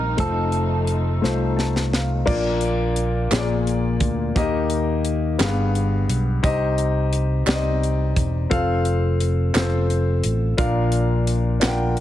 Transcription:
Already playing: A#1 D#3 G3 A#3 C4 D#4 G4 A#4 C5 D#5
0.17 F1 F3 A3 D#4 F4 A4 C5, kick, closed hi-hat
0.52 closed hi-hat
0.87 closed hi-hat
1.22 C2 A3 D#4 F4 C5, snare
1.57 A5, snare
1.76 snare
1.93 F5, snare
2.26 A#1 A#2 A#3 D4 F4 D5, kick, crash
2.61 closed hi-hat
2.96 closed hi-hat
3.31 A#1 A#2 A#3 F4 G#4 C#5, snare, clap, closed hi-hat
3.38 D5
3.67 closed hi-hat
4.00 D2, kick, closed hi-hat
4.35 D#2 D#3 A#3 D#4 G4 D#5, kick, closed hi-hat
4.70 closed hi-hat
5.05 closed hi-hat
5.38 G1 G2 A#3 G4 G#4 F5, snare, clap, closed hi-hat
5.45 B3
5.75 closed hi-hat
6.08 B1, closed hi-hat
6.43 C2 C3 C4 D#4 G4 D#5, kick, closed hi-hat
6.78 closed hi-hat
7.13 closed hi-hat
7.46 C2 C4 D#4 G4 D5, snare, clap, closed hi-hat
7.54 D#5
7.83 closed hi-hat
8.16 E1, kick, closed hi-hat
8.50 F1 C4 F4 A4 F5, kick, closed hi-hat
8.85 closed hi-hat
9.20 closed hi-hat
9.54 F1 C4 F4 A4 C5, snare, clap, closed hi-hat
9.90 closed hi-hat
10.24 A1, closed hi-hat
10.57 A#1 A#2 D4 F4 A#4 F5, kick, closed hi-hat
10.92 closed hi-hat
11.27 closed hi-hat
11.60 D4 F4 A#4 F#5, snare, clap, closed hi-hat
11.68 G5
11.97 closed hi-hat

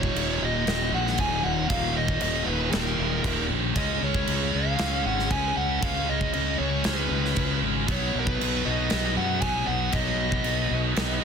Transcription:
Already playing: D#1 D#2 A#2 D#3 C#5
0.03 kick
0.15 D#1, crash
0.35 C#5
0.41 D#1 D#5
0.66 D#1 D#2 A#2 D#3, snare, crash
0.91 A#1 D#2 A#2 D#3 F#5
1.07 snare
1.18 D#1 D#2 A#2 D#3 G#5, kick, crash
1.44 D#1 F#5
1.68 D#1 D#2 A#2 D#3 F5, kick, crash
1.98 D#5
2.08 kick
2.21 D#1 D#5, crash
2.46 D#1 B4
2.71 D#1 D#2 A#2 D#3 A#4, snare, crash
2.98 D#1 D#2 A#2 D#3
3.24 D#1 D#2 A#2 D#3, kick, crash
3.50 A#1
3.75 C#2 C#3 G#3 C#4 D#5, kick, crash
4.02 C#2 C#5
4.14 kick
4.27 C#2, crash
4.54 C#2 F5
4.76 C#2 C#3 G#3, snare, crash
4.80 C#4
5.03 G#1 C#3 G#3 C#4 F#5
5.19 snare
5.29 C#2 C#3 G#3 C#4 G#5, kick, crash
5.57 C#2 F#5
5.81 C#2 C#3 G#3 C#4 F5, kick, crash
6.09 D#5
6.21 kick
6.33 C#2 D#5, crash
6.59 C#2 C#5
6.83 C#2 C#3 G#3 C#4 B4, snare, crash
7.10 C#2 C#3 G#3 C#4
7.25 snare
7.35 C#2 C#3 G#3 C#4, kick, crash
7.62 G#1
7.86 B1 B2 F#3 B3, kick, crash
7.92 C#5
8.15 B1 B4
8.27 kick
8.41 B1, crash
8.65 B1 D#5
8.89 B1 B2 F#3 B3, snare, crash
9.15 F#2 B2 F#3 B3 F#5
9.41 B1 B2 F#3 B3 G#5, kick, crash
9.67 B1 F#5
9.92 B1 B2 F#3 B3 D#5, kick, crash
10.32 kick
10.44 B1, crash
10.71 B1
10.95 B1 B2 F#3 B3, snare, crash
11.20 B3

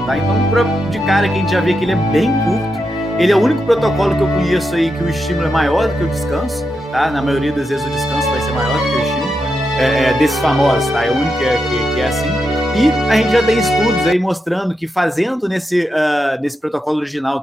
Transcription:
Already playing: F#4 B5
0.09 G1 G2 D4 E4 B4 G5
0.53 D4 E4 B4
0.96 G1 G2 D4 E4 B4 A5
1.41 D4 E4 B4
1.86 A1 A2 C#4 E4 A4 G5
2.32 C#4 E4 A4
2.78 A1 A2 C#4 E4 A4 E5
3.25 C#4 E4 A4
3.74 D2 D3 D4 F#4 A4 E5
4.25 D4 F#4 A4
4.74 D2 D3 D4 A4 D5
5.26 D4 A4
5.74 D2 D3 D4 A4 B4
6.24 D4 A4
6.72 D2 D3 D4 A4
7.20 D4 A4
7.66 D2 D3 A4 A5
8.12 C#5
8.56 B4 D5 B5
8.78 C#5 C#6
9.00 A4 A5
9.22 B4 B5
9.42 C#2 C#3 A4 E5 A5
9.87 C#5
10.30 G4 B4 G5
10.74 A4
11.17 D2 D3 F#4 B4 F#5
11.62 A4
12.05 E4 B4 E5
12.48 F#4 F#5
12.93 A4
13.36 A4

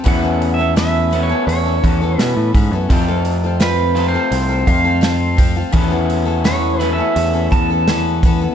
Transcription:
0.04 E2 B2 E3 A3 B3 C#4 A4, kick, open hi-hat
0.08 E4 F#5
0.22 B3 C#4 A4
0.42 open hi-hat
0.54 E5
0.59 B3 C#4 A4
0.76 E3 B3 C#4 A4 E5, snare, open hi-hat
1.11 E3 A3 B3 C#4 E4 A4, open hi-hat
1.15 E2 B2
1.23 C#5
1.29 B3 C#4 A4
1.47 E2 C#5, open hi-hat
1.65 B3 C#4 A4
1.84 E2 E3 B3 C#4 A4, kick, open hi-hat
2.02 B3 C#4 A4
2.19 B2 E3 B3 C#4 A4 B4, snare, open hi-hat
2.37 A2
2.54 G#2 E3 B3 C#4 A4, kick, open hi-hat
2.71 F#2 B3 C#4 A4
2.89 F2 C3 F3 A3 C4 F4 A4, kick, open hi-hat
3.08 C4 F4 A4
3.25 open hi-hat
3.44 C4 F4 A4
3.60 F3 C4 F4 A4 B4, snare, open hi-hat
3.95 F2 C3 F3 A3 C4 F4 A4, open hi-hat
4.08 C5
4.14 C4 F4 A4
4.31 C2, open hi-hat
4.49 C4 F4 A4
4.67 F2 F3 C4 F4 A4 F5, kick, open hi-hat
4.84 C4 F4 A4
5.01 F3 C4 F4 A4, snare, open hi-hat
5.37 F3 C4 F4 A4, kick, open hi-hat
5.56 C4 F4 A4
5.72 E2 B2 E3 A3 B3 C#4 E4 A4, kick, open hi-hat
5.88 B3 C#4 A4
6.10 open hi-hat
6.25 B3 C#4 A4
6.44 E3 B3 C#4 A4 C#5, snare, open hi-hat
6.79 E2 B2 E3 A3 B3 C#4 E4 A4, open hi-hat
6.93 E5
6.98 B3 C#4 A4
7.16 E2, open hi-hat
7.33 B3 C#4 A4
7.51 E2 E3 B3 C#4 A4 A5, kick, open hi-hat
7.70 B3 C#4 A4
7.88 E3 B3 C#4 A4, snare, open hi-hat
8.23 E3 B3 C#4 A4, kick, open hi-hat
8.41 B3 C#4 A4

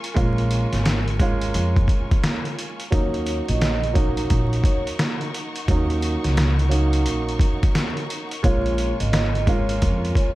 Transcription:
Already playing: F4 A#4 G#5 C#6
0.04 closed hi-hat
0.14 A#1 G#3 A#3 C#4 F4, kick, closed hi-hat
0.38 closed hi-hat
0.51 closed hi-hat
0.73 G#1, snare, closed hi-hat
0.85 snare, closed hi-hat
1.08 closed hi-hat
1.19 G#3 A#3 C#4 F4, kick, closed hi-hat
1.42 closed hi-hat
1.54 F2, closed hi-hat
1.76 kick, closed hi-hat
1.88 kick, closed hi-hat
2.11 kick, closed hi-hat
2.23 snare, closed hi-hat
2.45 closed hi-hat
2.59 closed hi-hat
2.80 closed hi-hat
2.91 D#2 F#3 A#3 C#4 D#4 A#4 C#5 F#5 C#6, kick, closed hi-hat
3.14 closed hi-hat
3.27 closed hi-hat
3.48 A#1 D#5, closed hi-hat
3.61 D#5, snare, closed hi-hat
3.83 closed hi-hat
3.93 F#3 A#3 C#4 D#4 C#5, kick, closed hi-hat
4.17 closed hi-hat
4.30 A#1, kick, closed hi-hat
4.53 closed hi-hat
4.64 C#5, kick, closed hi-hat
4.87 closed hi-hat
4.99 snare, closed hi-hat
5.21 closed hi-hat
5.34 closed hi-hat
5.56 closed hi-hat
5.68 D#2 F#3 A#3 C#4 D#4, kick, closed hi-hat
5.90 closed hi-hat
6.02 closed hi-hat
6.24 C#2, snare, closed hi-hat
6.37 snare, closed hi-hat
6.59 closed hi-hat
6.69 F#3 A#3 C#4 D#4, closed hi-hat
6.93 closed hi-hat
7.06 A#1, closed hi-hat
7.29 closed hi-hat
7.39 kick, closed hi-hat
7.63 kick, closed hi-hat
7.75 snare, closed hi-hat
7.97 closed hi-hat
8.10 closed hi-hat
8.31 closed hi-hat
8.43 A#1 G#3 A#3 C#4 F4 C#5 G#5, kick, closed hi-hat
8.66 closed hi-hat
8.78 closed hi-hat
8.99 G#1 D#5, closed hi-hat
9.11 D#5, snare, closed hi-hat
9.35 closed hi-hat
9.46 G#3 A#3 C#4 F4, kick, closed hi-hat
9.69 closed hi-hat
9.82 F2, kick, closed hi-hat
10.05 closed hi-hat
10.15 C#5, kick, closed hi-hat

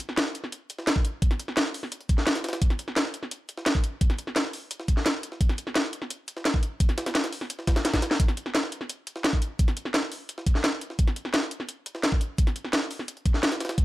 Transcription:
0.00 closed hi-hat
0.09 snare
0.17 snare, closed hi-hat
0.26 snare
0.35 closed hi-hat
0.44 snare
0.52 closed hi-hat
0.70 closed hi-hat
0.79 snare
0.87 snare, closed hi-hat
0.96 kick
1.05 closed hi-hat
1.22 kick, closed hi-hat
1.31 snare, closed hi-hat
1.39 closed hi-hat
1.48 snare
1.57 snare, closed hi-hat
1.66 snare
1.74 closed hi-hat, open hi-hat
1.83 snare
1.92 closed hi-hat
2.01 closed hi-hat
2.09 kick, closed hi-hat
2.18 snare
2.27 snare, closed hi-hat
2.35 snare, closed hi-hat
2.44 snare, closed hi-hat
2.49 snare, closed hi-hat
2.53 snare, closed hi-hat
2.62 kick, closed hi-hat
2.70 snare, closed hi-hat
2.79 closed hi-hat
2.88 snare
2.96 snare, closed hi-hat
3.05 snare
3.14 closed hi-hat
3.23 snare
3.31 closed hi-hat
3.49 closed hi-hat
3.58 snare
3.66 snare, closed hi-hat
3.75 kick
3.84 closed hi-hat
4.01 kick, closed hi-hat
4.10 snare, closed hi-hat
4.18 closed hi-hat
4.27 snare
4.36 snare, closed hi-hat
4.45 snare
4.53 closed hi-hat, open hi-hat
4.71 closed hi-hat
4.80 snare
4.88 kick, closed hi-hat
4.97 snare
5.06 snare, closed hi-hat
5.23 closed hi-hat
5.32 snare
5.41 kick, closed hi-hat
5.49 snare, closed hi-hat
5.58 closed hi-hat
5.67 snare
5.75 snare, closed hi-hat
5.84 snare
5.93 closed hi-hat
6.02 snare
6.10 closed hi-hat
6.28 closed hi-hat
6.37 snare
6.45 snare, closed hi-hat
6.54 kick
6.63 closed hi-hat
6.80 kick, closed hi-hat
6.89 snare, closed hi-hat
6.98 snare, closed hi-hat
7.06 snare, closed hi-hat
7.15 snare, closed hi-hat
7.24 snare, closed hi-hat
7.32 closed hi-hat, open hi-hat
7.41 snare
7.50 closed hi-hat
7.59 snare
7.67 kick, snare, closed hi-hat
7.76 snare, closed hi-hat
7.85 snare, closed hi-hat
7.94 kick, snare, closed hi-hat
8.02 snare, closed hi-hat
8.11 snare
8.20 kick, closed hi-hat
8.28 snare, closed hi-hat
8.37 closed hi-hat
8.46 snare
8.55 snare, closed hi-hat
8.63 snare
8.72 closed hi-hat
8.81 snare
8.89 closed hi-hat
9.07 closed hi-hat
9.16 snare
9.24 snare, closed hi-hat
9.33 kick
9.42 closed hi-hat
9.59 kick, closed hi-hat
9.68 snare, closed hi-hat
9.77 closed hi-hat
9.85 snare
9.94 snare, closed hi-hat
10.03 snare
10.12 closed hi-hat, open hi-hat
10.29 closed hi-hat
10.38 snare
10.46 kick, closed hi-hat
10.55 snare
10.64 snare, closed hi-hat
10.81 closed hi-hat
10.90 snare
10.99 kick, closed hi-hat
11.08 snare, closed hi-hat
11.16 closed hi-hat
11.25 snare
11.34 snare, closed hi-hat
11.42 snare
11.51 closed hi-hat
11.60 snare
11.69 closed hi-hat
11.86 closed hi-hat
11.95 snare
12.03 snare, closed hi-hat
12.12 kick
12.21 closed hi-hat
12.38 kick, closed hi-hat
12.47 snare, closed hi-hat
12.56 closed hi-hat
12.65 snare
12.73 snare, closed hi-hat
12.82 snare
12.91 closed hi-hat, open hi-hat
12.99 snare
13.08 closed hi-hat
13.17 closed hi-hat
13.26 kick, closed hi-hat
13.34 snare
13.43 snare, closed hi-hat
13.52 snare, closed hi-hat
13.60 snare, closed hi-hat
13.65 snare, closed hi-hat
13.69 snare, closed hi-hat
13.78 kick, closed hi-hat

